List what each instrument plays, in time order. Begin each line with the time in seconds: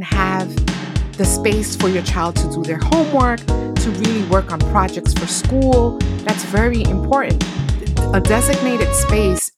0.11 fm electric piano C#3 A#3 D#4 E4 G#4, kick, closed hi-hat
0.40 closed hi-hat
0.57 kick, closed hi-hat
0.68 snare, closed hi-hat
0.96 kick, closed hi-hat
1.13 closed hi-hat
1.23 fm electric piano F#2 A#3 C#4 E4 G#4, kick, closed hi-hat
1.52 kick, snare, closed hi-hat
1.70 closed hi-hat
1.80 snare, closed hi-hat
2.08 kick, closed hi-hat
2.26 closed hi-hat
2.35 fm electric piano C#3 A#3 D#4 E4 G#4, kick, closed hi-hat
2.64 closed hi-hat
2.82 kick, closed hi-hat
2.92 snare, closed hi-hat
3.20 kick, closed hi-hat
3.38 closed hi-hat
3.47 fm electric piano G#2 B3 D#4 F#4 A#4, kick, closed hi-hat
3.76 kick, snare, closed hi-hat
3.95 closed hi-hat
4.04 snare, closed hi-hat
4.32 kick, closed hi-hat
4.50 closed hi-hat
4.60 fingered electric bass C#2, fm electric piano A#3 D#4 E4 G#4, kick, closed hi-hat
4.88 closed hi-hat
5.06 fingered electric bass C#2, kick, closed hi-hat
5.16 snare, closed hi-hat
5.44 fingered electric bass G#1, kick, closed hi-hat
5.62 closed hi-hat
5.72 fingered electric bass F#1, fm electric piano A#3 C#4 E4 G#4, kick, closed hi-hat
6.01 fingered electric bass F#2, kick, snare, closed hi-hat
6.19 closed hi-hat
6.29 snare, closed hi-hat
6.57 fingered electric bass C#2, kick, closed hi-hat
6.74 fingered electric bass C2, closed hi-hat
6.84 fingered electric bass C#2, fm electric piano A#3 D#4 E4 G#4, kick, closed hi-hat
7.13 closed hi-hat
7.30 muted fingered electric bass stroke, kick, closed hi-hat
7.41 muted fingered electric bass stroke, snare, closed hi-hat
7.58 fingered electric bass C#3
7.69 kick, closed hi-hat
7.86 fingered electric bass C#2, closed hi-hat
7.96 fingered electric bass G#1, fm electric piano B3 D#4 F#4 A#4, kick, closed hi-hat
8.25 fingered electric bass G#1, analog synth lead C#5, kick, snare, closed hi-hat
8.43 closed hi-hat
8.53 snare, closed hi-hat
8.81 fingered electric bass F#1, kick, closed hi-hat
8.99 fingered electric bass C2, closed hi-hat
9.09 fingered electric bass C#2, fm electric piano A#3 D#4 E4 G#4, analog synth lead D#5, kick, closed hi-hat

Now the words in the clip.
have the space for your child to do their homework, to really work on projects for school. That's very important. A designated space